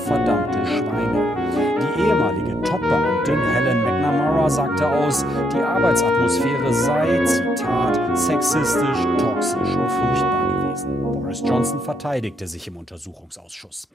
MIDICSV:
0, 0, Header, 1, 6, 480
1, 0, Start_track
1, 0, Key_signature, 6, "major"
1, 0, Tempo, 421644
1, 61, Time_signature, 9, 3, 24, 8
1, 15111, End_track
2, 0, Start_track
2, 0, Title_t, "Clarinet"
2, 0, Program_c, 0, 71
2, 3440, Note_on_c, 0, 71, 81
2, 3673, Note_off_c, 0, 71, 0
2, 3689, Note_on_c, 0, 73, 106
2, 4357, Note_on_c, 0, 66, 88
2, 4374, Note_off_c, 0, 73, 0
2, 4635, Note_on_c, 0, 65, 78
2, 4652, Note_off_c, 0, 66, 0
2, 4841, Note_on_c, 0, 66, 88
2, 4858, Note_off_c, 0, 65, 0
2, 5096, Note_off_c, 0, 66, 0
2, 5103, Note_on_c, 0, 66, 81
2, 5324, Note_off_c, 0, 66, 0
2, 5332, Note_on_c, 0, 70, 91
2, 5598, Note_on_c, 0, 68, 80
2, 5615, Note_off_c, 0, 70, 0
2, 5827, Note_on_c, 0, 66, 85
2, 5844, Note_off_c, 0, 68, 0
2, 6039, Note_off_c, 0, 66, 0
2, 6046, Note_on_c, 0, 68, 68
2, 6306, Note_on_c, 0, 70, 78
2, 6323, Note_off_c, 0, 68, 0
2, 6520, Note_off_c, 0, 70, 0
2, 6526, Note_on_c, 0, 70, 97
2, 7227, Note_off_c, 0, 70, 0
2, 7284, Note_on_c, 0, 71, 97
2, 7521, Note_on_c, 0, 70, 87
2, 7538, Note_off_c, 0, 71, 0
2, 7777, Note_on_c, 0, 71, 92
2, 7794, Note_off_c, 0, 70, 0
2, 7962, Note_on_c, 0, 75, 73
2, 7979, Note_off_c, 0, 71, 0
2, 8021, Note_on_c, 0, 73, 116
2, 8038, Note_off_c, 0, 75, 0
2, 8419, Note_off_c, 0, 73, 0
2, 8667, Note_on_c, 0, 68, 79
2, 8723, Note_on_c, 0, 66, 98
2, 8740, Note_off_c, 0, 68, 0
2, 8964, Note_off_c, 0, 66, 0
2, 8971, Note_on_c, 0, 65, 77
2, 9208, Note_on_c, 0, 66, 94
2, 9225, Note_off_c, 0, 65, 0
2, 9437, Note_off_c, 0, 66, 0
2, 9444, Note_on_c, 0, 66, 83
2, 9692, Note_on_c, 0, 70, 90
2, 9709, Note_off_c, 0, 66, 0
2, 9753, Note_on_c, 0, 71, 76
2, 9770, Note_off_c, 0, 70, 0
2, 9811, Note_on_c, 0, 70, 93
2, 9828, Note_off_c, 0, 71, 0
2, 9953, Note_on_c, 0, 68, 91
2, 9970, Note_off_c, 0, 70, 0
2, 10164, Note_on_c, 0, 66, 88
2, 10181, Note_off_c, 0, 68, 0
2, 10603, Note_off_c, 0, 66, 0
2, 10610, Note_on_c, 0, 65, 75
2, 10854, Note_on_c, 0, 66, 97
2, 10871, Note_off_c, 0, 65, 0
2, 12789, Note_off_c, 0, 66, 0
2, 13016, Note_on_c, 0, 66, 87
2, 13255, Note_off_c, 0, 66, 0
2, 15111, End_track
3, 0, Start_track
3, 0, Title_t, "Flugelhorn"
3, 0, Program_c, 1, 56
3, 70, Note_on_c, 1, 66, 111
3, 319, Note_on_c, 1, 65, 101
3, 336, Note_off_c, 1, 66, 0
3, 531, Note_off_c, 1, 65, 0
3, 538, Note_on_c, 1, 66, 101
3, 780, Note_off_c, 1, 66, 0
3, 807, Note_on_c, 1, 66, 92
3, 1036, Note_on_c, 1, 70, 103
3, 1053, Note_off_c, 1, 66, 0
3, 1285, Note_off_c, 1, 70, 0
3, 1292, Note_on_c, 1, 68, 93
3, 1504, Note_off_c, 1, 68, 0
3, 1539, Note_on_c, 1, 66, 105
3, 1787, Note_on_c, 1, 68, 108
3, 1804, Note_off_c, 1, 66, 0
3, 2014, Note_on_c, 1, 70, 97
3, 2031, Note_off_c, 1, 68, 0
3, 2228, Note_off_c, 1, 70, 0
3, 2238, Note_on_c, 1, 70, 119
3, 2622, Note_off_c, 1, 70, 0
3, 2991, Note_on_c, 1, 71, 102
3, 3088, Note_off_c, 1, 71, 0
3, 3211, Note_on_c, 1, 70, 119
3, 3470, Note_on_c, 1, 71, 102
3, 3487, Note_off_c, 1, 70, 0
3, 3685, Note_off_c, 1, 71, 0
3, 3692, Note_on_c, 1, 73, 118
3, 4388, Note_on_c, 1, 66, 114
3, 4405, Note_off_c, 1, 73, 0
3, 4645, Note_on_c, 1, 65, 99
3, 4662, Note_off_c, 1, 66, 0
3, 4884, Note_on_c, 1, 66, 92
3, 4901, Note_off_c, 1, 65, 0
3, 5125, Note_off_c, 1, 66, 0
3, 5132, Note_on_c, 1, 66, 81
3, 5339, Note_off_c, 1, 66, 0
3, 5357, Note_on_c, 1, 70, 103
3, 5610, Note_on_c, 1, 68, 90
3, 5627, Note_off_c, 1, 70, 0
3, 5848, Note_on_c, 1, 66, 97
3, 5865, Note_off_c, 1, 68, 0
3, 6086, Note_off_c, 1, 66, 0
3, 6100, Note_on_c, 1, 68, 89
3, 6309, Note_on_c, 1, 70, 92
3, 6327, Note_off_c, 1, 68, 0
3, 6529, Note_off_c, 1, 70, 0
3, 6536, Note_on_c, 1, 70, 122
3, 7232, Note_off_c, 1, 70, 0
3, 7280, Note_on_c, 1, 71, 96
3, 7512, Note_on_c, 1, 70, 113
3, 7529, Note_off_c, 1, 71, 0
3, 7755, Note_on_c, 1, 71, 109
3, 7772, Note_off_c, 1, 70, 0
3, 7919, Note_on_c, 1, 75, 77
3, 7936, Note_off_c, 1, 71, 0
3, 7987, Note_on_c, 1, 73, 127
3, 8004, Note_off_c, 1, 75, 0
3, 8402, Note_off_c, 1, 73, 0
3, 8639, Note_on_c, 1, 68, 82
3, 8695, Note_on_c, 1, 66, 110
3, 8712, Note_off_c, 1, 68, 0
3, 8950, Note_off_c, 1, 66, 0
3, 8960, Note_on_c, 1, 65, 100
3, 9195, Note_on_c, 1, 66, 102
3, 9212, Note_off_c, 1, 65, 0
3, 9444, Note_off_c, 1, 66, 0
3, 9465, Note_on_c, 1, 66, 92
3, 9686, Note_on_c, 1, 70, 104
3, 9703, Note_off_c, 1, 66, 0
3, 9774, Note_on_c, 1, 71, 87
3, 9791, Note_off_c, 1, 70, 0
3, 9831, Note_on_c, 1, 70, 96
3, 9848, Note_off_c, 1, 71, 0
3, 9974, Note_on_c, 1, 68, 102
3, 9991, Note_off_c, 1, 70, 0
3, 10187, Note_on_c, 1, 66, 121
3, 10204, Note_off_c, 1, 68, 0
3, 10639, Note_off_c, 1, 66, 0
3, 10646, Note_on_c, 1, 65, 90
3, 10868, Note_on_c, 1, 66, 120
3, 10886, Note_off_c, 1, 65, 0
3, 12797, Note_off_c, 1, 66, 0
3, 13015, Note_on_c, 1, 66, 94
3, 13254, Note_off_c, 1, 66, 0
3, 15111, End_track
4, 0, Start_track
4, 0, Title_t, "Euphonium"
4, 0, Program_c, 2, 58
4, 293, Note_on_c, 2, 62, 77
4, 390, Note_off_c, 2, 62, 0
4, 777, Note_on_c, 2, 62, 70
4, 874, Note_off_c, 2, 62, 0
4, 1279, Note_on_c, 2, 62, 73
4, 1373, Note_off_c, 2, 62, 0
4, 1742, Note_on_c, 2, 62, 81
4, 1837, Note_off_c, 2, 62, 0
4, 1974, Note_on_c, 2, 62, 54
4, 2068, Note_off_c, 2, 62, 0
4, 2473, Note_on_c, 2, 63, 63
4, 2565, Note_off_c, 2, 63, 0
4, 2958, Note_on_c, 2, 63, 66
4, 3050, Note_off_c, 2, 63, 0
4, 3444, Note_on_c, 2, 63, 64
4, 3536, Note_off_c, 2, 63, 0
4, 3921, Note_on_c, 2, 63, 62
4, 4011, Note_off_c, 2, 63, 0
4, 4145, Note_on_c, 2, 63, 46
4, 4236, Note_off_c, 2, 63, 0
4, 4626, Note_on_c, 2, 61, 66
4, 4719, Note_off_c, 2, 61, 0
4, 5106, Note_on_c, 2, 61, 64
4, 5200, Note_off_c, 2, 61, 0
4, 5606, Note_on_c, 2, 61, 64
4, 5698, Note_off_c, 2, 61, 0
4, 6080, Note_on_c, 2, 61, 74
4, 6170, Note_off_c, 2, 61, 0
4, 6293, Note_on_c, 2, 61, 74
4, 6386, Note_off_c, 2, 61, 0
4, 6775, Note_on_c, 2, 61, 67
4, 6870, Note_off_c, 2, 61, 0
4, 7266, Note_on_c, 2, 61, 76
4, 7361, Note_off_c, 2, 61, 0
4, 7755, Note_on_c, 2, 61, 78
4, 7849, Note_off_c, 2, 61, 0
4, 8233, Note_on_c, 2, 61, 78
4, 8325, Note_off_c, 2, 61, 0
4, 8471, Note_on_c, 2, 61, 64
4, 8561, Note_off_c, 2, 61, 0
4, 8953, Note_on_c, 2, 62, 72
4, 9045, Note_off_c, 2, 62, 0
4, 9441, Note_on_c, 2, 62, 71
4, 9533, Note_off_c, 2, 62, 0
4, 9932, Note_on_c, 2, 62, 78
4, 10023, Note_off_c, 2, 62, 0
4, 10401, Note_on_c, 2, 62, 72
4, 10492, Note_off_c, 2, 62, 0
4, 10635, Note_on_c, 2, 62, 59
4, 10724, Note_off_c, 2, 62, 0
4, 11124, Note_on_c, 2, 61, 68
4, 11214, Note_off_c, 2, 61, 0
4, 11595, Note_on_c, 2, 61, 59
4, 11688, Note_off_c, 2, 61, 0
4, 12078, Note_on_c, 2, 61, 63
4, 12172, Note_off_c, 2, 61, 0
4, 12545, Note_on_c, 2, 61, 61
4, 12639, Note_off_c, 2, 61, 0
4, 12776, Note_on_c, 2, 61, 58
4, 12870, Note_off_c, 2, 61, 0
4, 12992, Note_on_c, 2, 61, 68
4, 13242, Note_off_c, 2, 61, 0
4, 15111, End_track
5, 0, Start_track
5, 0, Title_t, "Euphonium"
5, 0, Program_c, 3, 58
5, 323, Note_on_c, 3, 56, 81
5, 414, Note_off_c, 3, 56, 0
5, 809, Note_on_c, 3, 56, 67
5, 900, Note_off_c, 3, 56, 0
5, 1306, Note_on_c, 3, 56, 75
5, 1395, Note_off_c, 3, 56, 0
5, 1777, Note_on_c, 3, 56, 71
5, 1865, Note_off_c, 3, 56, 0
5, 1998, Note_on_c, 3, 56, 62
5, 2087, Note_off_c, 3, 56, 0
5, 2490, Note_on_c, 3, 54, 71
5, 2578, Note_off_c, 3, 54, 0
5, 2970, Note_on_c, 3, 54, 53
5, 3060, Note_off_c, 3, 54, 0
5, 3465, Note_on_c, 3, 54, 65
5, 3553, Note_off_c, 3, 54, 0
5, 3929, Note_on_c, 3, 54, 61
5, 4018, Note_off_c, 3, 54, 0
5, 4153, Note_on_c, 3, 54, 57
5, 4242, Note_off_c, 3, 54, 0
5, 4645, Note_on_c, 3, 58, 65
5, 4734, Note_off_c, 3, 58, 0
5, 5130, Note_on_c, 3, 58, 59
5, 5220, Note_off_c, 3, 58, 0
5, 5600, Note_on_c, 3, 58, 63
5, 5693, Note_off_c, 3, 58, 0
5, 6073, Note_on_c, 3, 58, 72
5, 6165, Note_off_c, 3, 58, 0
5, 6295, Note_on_c, 3, 58, 71
5, 6388, Note_off_c, 3, 58, 0
5, 6771, Note_on_c, 3, 58, 77
5, 6867, Note_off_c, 3, 58, 0
5, 7269, Note_on_c, 3, 58, 68
5, 7363, Note_off_c, 3, 58, 0
5, 7766, Note_on_c, 3, 58, 71
5, 7858, Note_off_c, 3, 58, 0
5, 8245, Note_on_c, 3, 58, 75
5, 8334, Note_off_c, 3, 58, 0
5, 8477, Note_on_c, 3, 58, 78
5, 8566, Note_off_c, 3, 58, 0
5, 8956, Note_on_c, 3, 56, 78
5, 9048, Note_off_c, 3, 56, 0
5, 9436, Note_on_c, 3, 56, 66
5, 9528, Note_off_c, 3, 56, 0
5, 9940, Note_on_c, 3, 56, 69
5, 10029, Note_off_c, 3, 56, 0
5, 10421, Note_on_c, 3, 56, 77
5, 10508, Note_off_c, 3, 56, 0
5, 10639, Note_on_c, 3, 56, 71
5, 10728, Note_off_c, 3, 56, 0
5, 11103, Note_on_c, 3, 58, 68
5, 11197, Note_off_c, 3, 58, 0
5, 11600, Note_on_c, 3, 58, 63
5, 11692, Note_off_c, 3, 58, 0
5, 12096, Note_on_c, 3, 58, 63
5, 12187, Note_off_c, 3, 58, 0
5, 12558, Note_on_c, 3, 58, 68
5, 12650, Note_off_c, 3, 58, 0
5, 12798, Note_on_c, 3, 58, 54
5, 12887, Note_off_c, 3, 58, 0
5, 12998, Note_on_c, 3, 58, 81
5, 13246, Note_off_c, 3, 58, 0
5, 15111, End_track
6, 0, Start_track
6, 0, Title_t, "Tuba"
6, 0, Program_c, 4, 58
6, 64, Note_on_c, 4, 34, 113
6, 331, Note_off_c, 4, 34, 0
6, 531, Note_on_c, 4, 41, 87
6, 802, Note_off_c, 4, 41, 0
6, 1046, Note_on_c, 4, 34, 105
6, 1309, Note_off_c, 4, 34, 0
6, 1527, Note_on_c, 4, 41, 88
6, 1909, Note_off_c, 4, 41, 0
6, 2214, Note_on_c, 4, 39, 100
6, 2482, Note_off_c, 4, 39, 0
6, 2707, Note_on_c, 4, 34, 92
6, 2973, Note_off_c, 4, 34, 0
6, 3188, Note_on_c, 4, 39, 90
6, 3455, Note_off_c, 4, 39, 0
6, 3668, Note_on_c, 4, 34, 102
6, 4054, Note_off_c, 4, 34, 0
6, 4374, Note_on_c, 4, 42, 87
6, 4642, Note_off_c, 4, 42, 0
6, 4850, Note_on_c, 4, 37, 109
6, 5121, Note_off_c, 4, 37, 0
6, 5348, Note_on_c, 4, 42, 83
6, 5615, Note_off_c, 4, 42, 0
6, 5823, Note_on_c, 4, 37, 96
6, 6210, Note_off_c, 4, 37, 0
6, 6536, Note_on_c, 4, 34, 108
6, 6803, Note_off_c, 4, 34, 0
6, 7020, Note_on_c, 4, 41, 102
6, 7288, Note_off_c, 4, 41, 0
6, 7510, Note_on_c, 4, 34, 105
6, 7777, Note_off_c, 4, 34, 0
6, 8001, Note_on_c, 4, 41, 112
6, 8384, Note_off_c, 4, 41, 0
6, 8690, Note_on_c, 4, 34, 98
6, 8959, Note_off_c, 4, 34, 0
6, 9185, Note_on_c, 4, 41, 98
6, 9452, Note_off_c, 4, 41, 0
6, 9664, Note_on_c, 4, 34, 86
6, 9933, Note_off_c, 4, 34, 0
6, 10162, Note_on_c, 4, 41, 104
6, 10545, Note_off_c, 4, 41, 0
6, 10872, Note_on_c, 4, 30, 108
6, 11135, Note_off_c, 4, 30, 0
6, 11354, Note_on_c, 4, 37, 101
6, 11619, Note_off_c, 4, 37, 0
6, 11835, Note_on_c, 4, 30, 104
6, 12102, Note_off_c, 4, 30, 0
6, 12324, Note_on_c, 4, 37, 103
6, 12707, Note_off_c, 4, 37, 0
6, 13008, Note_on_c, 4, 30, 99
6, 13251, Note_off_c, 4, 30, 0
6, 15111, End_track
0, 0, End_of_file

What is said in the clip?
verdammte Schweine. Die ehemalige Top-Beamtin Helen McNamara sagte aus, die Arbeitsatmosphäre sei, Zitat, sexistisch, toxisch und furchtbar gewesen. Boris Johnson verteidigte sich im Untersuchungsausschuss.